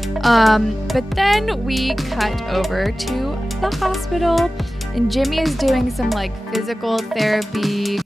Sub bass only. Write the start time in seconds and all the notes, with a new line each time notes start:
Already playing: G1
0.25 G1
1.12 G1
1.77 G1
3.07 G1
3.73 G1
4.60 G1
5.25 G1